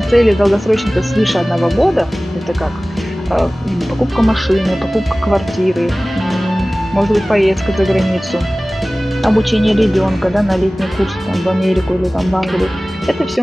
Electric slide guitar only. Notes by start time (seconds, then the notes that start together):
0.08 A4
0.78 A4
0.92 C5
1.19 D5
1.33 D5
4.12 G4
4.28 C5
4.55 D5
4.69 E5
5.92 C5 E5
6.06 C5 E5
6.20 C5 A5
6.33 C5 A5
6.48 A5
7.61 E5
7.74 D5
7.88 E5
8.03 E5
8.18 D5
8.30 E5
8.44 E5
8.59 D5
8.72 E5
8.85 B4
10.81 A4 C5
10.95 C#4 A4
11.09 A4
12.48 A4 C5
12.62 C#4 A4
12.77 A4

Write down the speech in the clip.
цели, долгосрочной это свыше одного года, это как э, покупка машины, покупка квартиры, может быть поездка за границу, обучение ребенка да, на летние курсы там, в Америку или там, в Англию. Это все